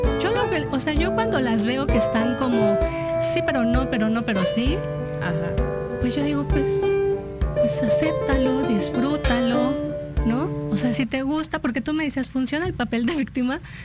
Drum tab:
BD |o--o--o--o--|o--o--o--o--|o--o--o--o--|